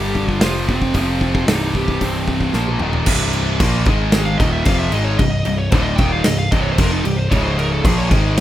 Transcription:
0.00 0.38 G1 medium
0.00 0.41 G2 medium
0.00 0.41 D3 loud
0.00 0.41 G3 loud
0.00 0.32 G4 loud
0.15 kick medium
0.28 0.41 F4 loud
0.28 kick medium
0.40 0.90 F1 loud
0.40 0.94 F2 medium
0.40 0.94 C3 medium
0.40 0.94 F3 loud
0.40 0.69 F4 medium
0.40 snare loud
0.40 open hi-hat medium
0.68 1.50 C4 medium
0.68 kick medium
0.82 kick medium
0.94 1.44 F1 medium
0.94 1.47 F2 medium
0.94 1.48 C3 loud
0.94 1.48 F3 loud
0.94 kick medium
0.94 open hi-hat soft
1.21 kick medium
1.35 kick medium
1.47 2.50 C1 loud
1.47 2.53 C2 medium
1.47 2.54 G2 medium
1.47 2.54 C3 medium
1.47 1.76 D#4 medium
1.47 snare loud
1.47 open hi-hat medium
1.75 2.03 G4 loud
1.75 kick medium
1.88 kick medium
2.01 2.52 C4 medium
2.01 kick medium
2.01 open hi-hat soft
2.28 kick medium
2.41 kick medium
2.53 2.79 A#1 medium
2.53 2.80 A#2 medium
2.53 2.80 F3 medium
2.53 2.81 A#3 medium
2.53 snare medium
2.67 high tom medium
2.80 3.05 D#1 medium
2.80 3.07 D#2 medium
2.80 3.07 A#2 medium
2.80 3.07 D#3 loud
2.80 mid tom medium
2.93 floor tom medium
3.06 3.56 C1 medium
3.06 3.59 C2 medium
3.06 3.60 G2 loud
3.06 3.60 C3 loud
3.06 kick medium
3.06 crash loud
3.06 crash medium
3.33 crash medium
3.60 3.85 A#1 loud
3.60 3.87 A#2 medium
3.60 3.87 F3 medium
3.60 3.87 A#3 medium
3.60 kick loud
3.60 crash loud
3.85 4.36 G#1 loud
3.85 4.40 G#2 medium
3.85 4.40 D#3 loud
3.85 4.40 G#3 loud
3.85 kick loud
3.85 crash medium
4.12 snare loud
4.12 crash medium
4.26 4.39 F5 medium
4.38 4.65 D#1 medium
4.38 4.65 D#2 medium
4.38 4.65 A#2 loud
4.38 4.66 D#3 loud
4.38 4.52 D#5 loud
4.38 kick loud
4.38 crash medium
4.53 4.65 E5 medium
4.65 4.91 F1 loud
4.65 4.92 F2 medium
4.65 4.92 C3 medium
4.65 4.92 F3 loud
4.65 4.79 F5 loud
4.65 kick loud
4.65 crash medium
4.79 4.92 E5 medium
4.92 5.17 G#1 medium
4.92 5.18 G#2 loud
4.92 5.19 D#3 loud
4.92 5.19 G#3 loud
4.92 5.04 D#5 loud
4.92 crash medium
5.04 5.18 C#5 medium
5.18 5.44 C1 medium
5.18 5.41 C2 medium
5.18 5.41 G2 medium
5.18 5.56 D#5 loud
5.18 kick medium
5.18 crash medium
5.45 5.70 C1 medium
5.45 5.67 C2 medium
5.45 5.67 G2 medium
5.45 crash medium
5.59 5.71 C#5 medium
5.71 5.97 D1 loud
5.71 5.98 D2 medium
5.71 5.99 A2 loud
5.71 5.99 D3 loud
5.71 5.82 C5 medium
5.71 kick loud
5.71 crash loud
5.83 5.97 D#5 medium
5.96 6.23 D#1 medium
5.96 6.25 D#2 loud
5.96 6.25 A#2 loud
5.96 6.12 G5 loud
5.96 kick loud
5.96 crash medium
6.00 6.25 D#3 loud
6.12 6.24 F5 medium
6.24 6.50 C1 medium
6.24 6.47 C2 medium
6.24 6.47 G2 medium
6.24 6.37 D#5 medium
6.24 snare loud
6.24 crash medium
6.39 6.51 F5 loud
6.51 6.77 C1 medium
6.51 6.77 C2 medium
6.51 6.78 G2 loud
6.51 6.77 C3 loud
6.51 6.60 D#5 loud
6.51 kick loud
6.51 crash medium
6.61 6.69 C#5 medium
6.72 6.79 C5 medium
6.78 7.03 F1 loud
6.78 7.04 F2 medium
6.78 7.04 C3 loud
6.78 7.05 F3 loud
6.78 6.91 A#4 medium
6.78 kick loud
6.78 crash medium
6.92 7.04 D#4 medium
7.04 7.29 C1 medium
7.04 7.26 C2 medium
7.04 7.26 G2 medium
7.04 7.18 G4 medium
7.04 crash medium
7.17 7.30 C5 loud
7.31 7.80 C#1 loud
7.31 7.83 C#2 loud
7.31 7.83 G#2 medium
7.31 7.83 C#3 loud
7.31 7.43 C#5 medium
7.31 kick loud
7.31 crash medium
7.43 7.57 C5 medium
7.58 7.71 A#4 loud
7.58 crash medium
7.73 7.85 A4 medium
7.83 8.09 A#1 loud
7.83 8.09 A#2 loud
7.83 8.09 F3 loud
7.83 8.10 A#3 loud
7.83 7.98 G#4 medium
7.83 kick loud
7.83 crash loud
7.98 8.06 C#5 medium
8.10 8.40 G#1 loud
8.10 8.40 G#2 loud
8.10 8.40 D#3 loud
8.10 8.40 G#3 loud
8.10 kick loud
8.10 crash medium

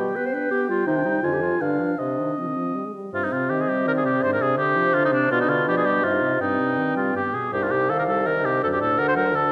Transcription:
0.00 0.17 G3 soft
0.00 0.17 G4 medium
0.00 0.83 G5 soft
0.16 0.35 B3 soft
0.16 0.27 B4 medium
0.26 0.35 C5 medium
0.34 0.53 D4 soft
0.34 0.50 B4 medium
0.51 0.71 B3 soft
0.51 0.69 G4 medium
0.69 0.87 G3 soft
0.69 0.86 F4 medium
0.87 1.17 C3 medium
0.87 1.07 D#3 soft
0.87 0.98 D#4 medium
0.87 1.26 G5 soft
0.97 1.05 D4 medium
1.05 1.23 G3 soft
1.05 1.22 D#4 medium
1.23 1.54 F2 soft
1.23 1.44 D3 soft
1.23 1.34 F4 medium
1.23 1.63 G#5 soft
1.33 1.41 G4 medium
1.42 1.60 F3 soft
1.42 1.62 F4 medium
1.61 1.92 G2 soft
1.61 1.81 D3 soft
1.61 1.97 D4 medium
1.61 2.00 F5 soft
1.80 1.99 F3 soft
1.98 2.31 C3 soft
1.98 2.20 C3 soft
1.98 2.39 D4 soft
1.98 2.95 D#5 soft
2.19 2.38 D#3 soft
2.38 2.49 F3 soft
2.38 2.76 C4 soft
2.48 2.56 D#3 soft
2.56 2.77 F3 soft
2.75 2.87 G3 soft
2.85 2.94 G#3 soft
2.94 3.12 G3 soft
3.13 3.33 G2 soft
3.13 5.27 C3 soft
3.13 4.25 C4 soft
3.13 3.25 F4 medium
3.24 3.34 D#4 soft
3.32 3.52 C3 soft
3.32 3.51 F4 medium
3.50 3.70 D#3 soft
3.50 3.62 G4 medium
3.50 3.89 D#5 soft
3.61 3.70 G#4 soft
3.68 3.88 G3 soft
3.68 3.87 G4 soft
3.86 4.06 D#3 soft
3.86 3.92 A#4 medium
3.86 4.59 D5 soft
3.97 4.01 G#4 soft
4.04 4.22 C3 soft
4.04 4.24 G4 medium
4.23 4.42 G#2 soft
4.23 6.05 D4 soft
4.23 4.32 C5 medium
4.33 4.43 A#4 medium
4.41 4.59 C3 soft
4.41 4.57 G#4 medium
4.58 4.78 D3 medium
4.58 4.95 G4 medium
4.58 5.33 C5 medium
4.77 4.96 F3 soft
4.94 5.13 D3 medium
4.94 5.03 F4 medium
5.05 5.09 D#4 medium
5.12 5.30 C3 soft
5.12 5.30 D4 medium
5.31 5.50 B2 medium
5.31 6.05 B2 medium
5.31 5.40 F4 medium
5.31 5.67 D5 medium
5.40 5.51 D#4 medium
5.49 5.69 D3 soft
5.49 5.67 F4 medium
5.68 5.87 F3 soft
5.68 5.76 G4 medium
5.68 6.06 D5 soft
5.77 5.87 G#4 medium
5.85 6.04 G3 soft
5.85 6.05 G4 medium
6.03 6.23 G2 soft
6.03 6.42 C3 soft
6.03 6.39 D#4 soft
6.03 6.40 F4 medium
6.03 6.42 D#5 soft
6.22 6.40 C3 soft
6.40 7.34 G2 soft
6.40 6.60 G2 soft
6.40 7.15 C4 soft
6.40 6.95 D#4 medium
6.40 7.34 G5 soft
6.59 6.79 C3 soft
6.78 6.98 D#3 soft
6.96 7.14 G3 soft
6.96 7.15 F4 soft
7.14 7.35 G2 soft
7.14 7.33 B3 soft
7.14 7.36 G4 soft
7.33 7.52 B2 soft
7.33 7.52 G#4 soft
7.51 8.59 C2 medium
7.51 7.73 G2 soft
7.51 8.63 D#4 soft
7.51 7.64 G4 medium
7.63 7.73 F4 soft
7.71 7.92 C3 soft
7.71 7.91 G4 medium
7.89 8.10 D#3 soft
7.89 7.98 A4 medium
7.89 8.28 F5 soft
7.99 8.03 A#4 medium
8.08 8.28 G3 soft
8.08 8.27 A4 medium
8.26 8.47 D#3 soft
8.26 8.46 A#4 medium
8.26 8.64 D#5 soft
8.45 8.63 C3 soft
8.45 8.63 G4 medium
8.62 9.52 D2 medium
8.62 8.82 F#2 soft
8.62 9.52 D4 soft
8.62 8.67 A4 medium
8.62 9.00 D5 soft
8.73 8.81 G4 medium
8.81 9.00 A2 soft
8.81 9.00 A4 medium
8.98 9.18 D3 soft
8.98 9.07 A#4 medium
8.98 9.34 F#5 medium
9.08 9.12 C5 medium
9.16 9.35 F#3 soft
9.16 9.36 A#4 medium
9.34 9.52 D3 medium
9.34 9.52 A4 medium
9.34 9.52 A5 medium

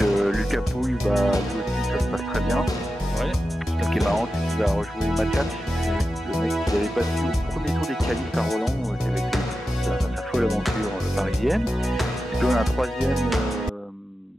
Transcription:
0.00 0.15 B1 medium
0.00 0.64 C#4 medium
0.00 0.64 F#4 medium
0.00 0.64 B4 medium
0.00 kick loud
0.00 snare loud
0.00 cabasa medium
0.16 cabasa soft
0.33 0.62 F#1 loud
0.33 open hi-hat medium
0.50 closed hi-hat medium
0.50 cabasa medium
0.67 0.96 B1 medium
0.67 3.31 B3 medium
0.67 3.31 B4 medium
0.67 3.31 D#5 medium
0.67 8.63 G#5 medium
0.67 3.31 A#5 medium
0.67 kick loud
0.67 closed hi-hat loud
0.67 cabasa medium
0.83 cabasa soft
1.00 1.29 B1 loud
1.00 closed hi-hat loud
1.16 closed hi-hat medium
1.16 cabasa medium
1.33 1.48 B1 loud
1.33 kick loud
1.33 snare loud
1.33 closed hi-hat medium
1.33 cabasa medium
1.50 cabasa medium
1.67 1.96 B1 medium
1.67 open hi-hat medium
1.84 closed hi-hat medium
1.84 cabasa medium
2.00 2.15 B1 medium
2.00 kick loud
2.00 closed hi-hat medium
2.00 cabasa medium
2.17 cabasa soft
2.33 2.63 F#1 loud
2.33 closed hi-hat medium
2.50 closed hi-hat medium
2.50 cabasa medium
2.67 2.82 B1 medium
2.67 kick loud
2.67 snare loud
2.67 closed hi-hat loud
2.67 cabasa medium
2.84 cabasa soft
3.00 3.29 F#1 loud
3.00 open hi-hat medium
3.16 closed hi-hat medium
3.16 cabasa medium
3.33 3.63 E2 loud
3.33 8.63 E4 medium
3.33 8.63 E5 medium
3.33 11.30 F#5 medium
3.33 8.63 B5 medium
3.33 kick loud
3.33 closed hi-hat loud
3.33 cabasa medium
3.50 cabasa soft
3.67 3.96 E2 loud
3.67 closed hi-hat medium
3.82 closed hi-hat medium
3.82 cabasa medium
4.00 4.15 E2 loud
4.00 kick loud
4.00 snare loud
4.00 closed hi-hat loud
4.00 cabasa medium
4.17 cabasa medium
4.33 4.62 E2 medium
4.33 open hi-hat medium
4.49 closed hi-hat medium
4.49 cabasa medium
4.66 4.81 E2 medium
4.66 kick loud
4.66 closed hi-hat medium
4.66 cabasa medium
4.83 cabasa soft
5.00 5.29 E1 loud
5.00 closed hi-hat medium
5.16 closed hi-hat medium
5.16 cabasa medium
5.33 5.48 E2 medium
5.33 kick loud
5.33 snare loud
5.33 closed hi-hat medium
5.33 cabasa medium
5.50 cabasa medium
5.67 5.96 E1 loud
5.67 open hi-hat medium
5.83 closed hi-hat medium
5.83 cabasa medium
6.00 6.29 E2 medium
6.00 kick loud
6.00 closed hi-hat loud
6.00 cabasa medium
6.16 cabasa soft
6.33 6.62 E2 loud
6.33 closed hi-hat medium
6.50 closed hi-hat medium
6.50 cabasa medium
6.67 6.81 E2 loud
6.67 kick loud
6.67 snare loud
6.67 closed hi-hat medium
6.67 cabasa medium
6.83 cabasa medium
7.00 7.29 E2 medium
7.00 snare soft
7.00 open hi-hat medium
7.17 closed hi-hat medium
7.17 cabasa medium
7.34 7.63 E1 loud
7.34 kick loud
7.34 closed hi-hat medium
7.34 cabasa medium
7.50 cabasa soft
7.67 7.81 E2 medium
7.67 closed hi-hat medium
7.83 closed hi-hat medium
7.83 cabasa medium
8.00 8.29 E2 medium
8.00 kick loud
8.00 snare loud
8.00 closed hi-hat medium
8.00 cabasa medium
8.17 cabasa soft
8.33 8.48 E2 loud
8.33 open hi-hat medium
8.50 closed hi-hat medium
8.50 cabasa medium
8.67 8.96 B1 loud
8.67 13.69 B4 medium
8.67 11.31 C#5 medium
8.67 kick loud
8.67 closed hi-hat medium
8.67 cabasa medium
8.84 cabasa soft
9.00 9.29 B1 medium
9.00 closed hi-hat medium
9.17 closed hi-hat medium
9.17 cabasa medium
9.33 9.48 B1 loud
9.33 kick loud
9.33 snare loud
9.33 clap loud
9.33 closed hi-hat medium
9.33 cabasa medium
9.51 cabasa medium
9.67 9.96 B1 medium
9.67 open hi-hat medium
9.83 closed hi-hat medium
9.83 cabasa medium
10.00 10.15 B1 medium
10.00 kick loud
10.00 closed hi-hat medium
10.00 cabasa medium
10.16 cabasa soft
10.33 10.62 F#1 medium
10.33 closed hi-hat medium
10.50 closed hi-hat medium
10.50 cabasa medium
10.66 10.82 B1 medium
10.66 kick loud
10.66 snare loud
10.66 clap medium
10.66 closed hi-hat medium
10.66 cabasa medium
10.83 cabasa soft
11.00 11.29 F#1 loud
11.00 open hi-hat medium
11.17 closed hi-hat medium
11.17 cabasa medium
11.33 11.62 B1 loud
11.33 13.69 B3 medium
11.33 13.69 D#5 medium
11.33 13.69 G#5 medium
11.33 13.69 A#5 medium
11.33 kick loud
11.33 closed hi-hat medium
11.33 cabasa medium
11.50 cabasa soft
11.67 11.96 B1 loud
11.67 closed hi-hat medium
11.83 closed hi-hat medium
11.83 cabasa medium
12.00 12.15 B1 loud
12.00 kick loud
12.00 snare loud
12.00 clap loud
12.00 closed hi-hat medium
12.00 cabasa medium
12.17 cabasa soft
12.33 12.62 B1 medium
12.33 open hi-hat medium
12.50 closed hi-hat medium
12.50 cabasa medium
12.66 12.81 B1 medium
12.66 kick loud
12.66 closed hi-hat medium
12.66 cabasa medium
12.83 cabasa medium
13.00 13.29 F#1 medium
13.00 closed hi-hat medium
13.16 closed hi-hat medium
13.16 cabasa medium
13.33 13.48 B1 medium
13.33 kick loud
13.33 snare loud
13.33 clap medium
13.33 closed hi-hat medium
13.33 cabasa medium
13.51 cabasa medium

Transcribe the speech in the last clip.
Euh, Lucas Pouille, bah, lui aussi, ça se passe très bien. Ouais, tout à Ce qui fait. est marrant, c'est qu'il va rejouer Matchach, Eh oui. le mec qu'il avait battu au premier tour des qualifs à Roland, euh, qui avait été le début de sa, sa folle aventure euh, parisienne. Et puis on a un troisième, euh,